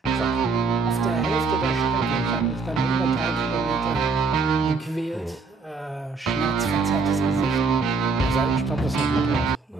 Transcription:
0.05 0.42 C2 medium
0.05 0.46 C3 loud
0.45 1.19 A#1 medium
0.45 1.22 A#2 loud
1.23 1.59 D#2 medium
1.23 1.61 D#3 loud
1.62 1.98 C2 loud
1.62 2.00 C3 loud
2.01 2.37 A#1 medium
2.01 2.39 A#2 loud
2.40 2.76 A#1 medium
2.40 2.71 A#2 medium
2.77 3.14 C2 medium
2.77 3.15 C3 medium
3.16 3.90 A#1 medium
3.16 3.93 A#2 loud
3.95 4.31 C2 loud
3.95 4.32 C3 loud
4.34 4.70 D#2 medium
4.34 4.71 D#3 loud
6.27 6.63 A#1 medium
6.27 6.64 A#2 loud
6.65 7.39 G1 medium
6.65 7.41 G2 loud
7.42 7.78 C2 medium
7.42 7.80 C3 medium
7.81 8.17 A#1 medium
7.81 8.19 A#2 medium
8.20 8.56 C2 medium
8.20 8.56 C3 loud
8.20 kick loud
8.20 floor tom medium
8.58 8.94 C2 medium
8.58 8.89 C3 medium
8.78 floor tom medium
8.95 9.32 D2 medium
8.95 9.34 D3 medium
8.95 tambourine medium
9.16 mid tom medium
9.34 9.55 C2 medium
9.34 9.55 C3 loud
9.34 floor tom medium

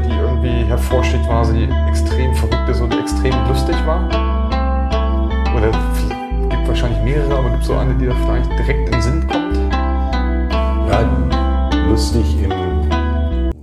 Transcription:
0.00 1.40 A3 medium
0.00 2.01 B3 medium
0.00 0.10 F#4 medium
0.10 0.46 D2 medium
0.10 0.89 E4 medium
0.50 0.86 C2 medium
0.91 1.26 D2 loud
0.91 1.31 E4 medium
1.30 1.66 D2 loud
1.30 1.71 C3 medium
1.70 2.06 D2 loud
1.70 2.11 E4 medium
2.10 2.46 D2 loud
2.10 2.51 A4 medium
2.51 2.86 C2 loud
2.51 4.78 E4 loud
2.91 5.34 D4 loud
2.91 3.30 G4 medium
3.11 3.28 C2 medium
3.31 3.66 C2 medium
3.31 3.78 C4 loud
3.31 4.09 E4 medium
3.71 4.06 B1 loud
3.71 4.58 B3 medium
4.11 4.46 C2 loud
4.11 4.92 A3 loud
4.11 4.51 E4 medium
4.50 4.86 C2 loud
4.50 4.91 C4 medium
4.50 5.79 C4 medium
4.91 5.26 C2 loud
4.91 7.81 A3 medium
4.91 5.30 E4 medium
5.30 5.66 C2 loud
5.30 5.71 A4 medium
5.46 5.76 G3 medium
5.71 6.06 A1 loud
5.71 8.42 B3 medium
6.11 6.50 G4 medium
6.31 6.48 A1 loud
6.51 6.86 A1 loud
6.51 7.29 E4 medium
6.91 7.26 G1 loud
7.31 7.66 A1 loud
7.31 7.71 E4 medium
7.71 8.06 A1 medium
7.71 8.11 C3 medium
8.11 8.46 A1 loud
8.11 8.50 E4 medium
8.51 8.86 A1 loud
8.51 8.91 A4 medium
8.91 9.26 C2 loud
8.91 11.19 E4 loud
9.31 11.71 D4 loud
9.31 9.70 G4 medium
9.51 9.68 C2 loud
9.71 10.06 C2 loud
9.71 10.19 C4 loud
9.71 10.49 E4 medium
10.11 10.46 B1 medium
10.11 10.92 B3 medium
10.51 10.86 C2 loud
10.51 13.41 A3 medium
10.51 10.91 E4 medium
10.91 11.26 C2 loud
10.91 11.31 C3 medium
10.91 11.38 B3 loud
11.31 11.66 C2 loud
11.31 12.98 C4 loud
11.31 11.70 E4 medium
11.70 12.06 C2 loud
11.70 13.52 D4 loud
11.70 12.11 A4 medium
12.11 12.46 D2 loud
12.51 12.90 F#4 medium
12.71 12.88 D2 medium
12.91 13.26 D2 loud
12.91 13.52 B3 medium
12.91 13.52 E4 medium
13.31 13.52 B1 medium

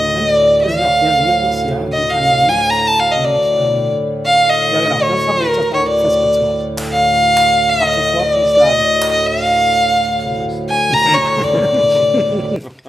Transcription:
0.00 5.66 D2 medium
0.00 5.66 A2 medium
0.00 0.30 D#5 medium
0.30 0.59 D5 medium
0.63 1.65 F5 medium
1.93 2.12 D#5 medium
2.10 2.50 F5 medium
2.49 2.72 G#5 medium
2.70 2.89 A#5 medium
2.87 3.01 A5 medium
3.00 3.13 F5 medium
3.12 3.26 D#5 medium
3.25 3.94 D5 medium
4.26 4.51 F5 medium
4.50 5.04 D#5 medium
5.03 5.50 C#5 medium
5.50 5.72 A#4 medium
5.67 12.56 D2 medium
5.67 12.56 A2 medium
5.73 5.87 C#5 medium
5.88 6.61 D5 medium
6.92 7.71 F5 medium
7.69 8.21 D#5 medium
8.19 8.55 D5 medium
8.55 8.66 D5 medium
8.66 9.10 D#5 medium
9.11 9.29 D#5 medium
9.27 10.42 F5 medium
10.69 10.95 G#5 medium
10.94 11.15 A#5 medium
11.14 11.45 C#5 medium
11.44 12.56 D5 medium

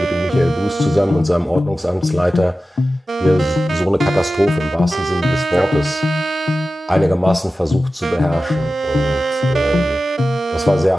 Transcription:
0.00 0.31 D4 loud
0.29 0.50 C3 medium
0.29 1.23 A#3 medium
0.80 0.97 D3 medium
1.11 1.27 D#3 medium
1.56 1.72 D3 medium
2.03 2.20 D#3 medium
2.34 2.41 F3 medium
2.78 2.95 C3 medium
3.08 3.37 A#3 medium
3.25 3.42 D3 medium
3.39 3.68 C4 medium
3.56 3.73 D#3 medium
3.69 3.83 D#4 medium
4.00 4.17 D3 medium
4.00 4.45 F4 loud
4.47 4.65 D#3 medium
4.47 4.59 D#4 medium
4.60 4.74 D#4 medium
4.79 4.87 F3 medium
4.91 5.21 G4 loud
5.22 5.41 C3 medium
5.22 5.81 D#4 loud
5.72 5.89 D3 medium
5.85 7.04 D#4 medium
6.03 6.20 D#3 medium
6.48 6.64 D#3 medium
6.96 7.12 D#3 medium
7.26 7.34 F3 medium
7.71 7.88 C3 medium
8.02 8.16 A#3 medium
8.19 8.36 D3 medium
8.32 9.52 C4 loud
8.50 8.67 D#3 medium
8.95 9.11 D3 medium
9.43 9.59 C3 medium
9.55 10.13 D4 loud
9.74 9.81 F3 medium
10.18 10.35 C3 medium
10.18 10.85 A#3 medium
10.66 10.83 D3 medium

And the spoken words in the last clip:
mit dem Michael Buß zusammen und seinem Ordnungsamtsleiter hier so eine Katastrophe im wahrsten Sinne des Wortes einigermaßen versucht zu beherrschen. Und ähm, das war sehr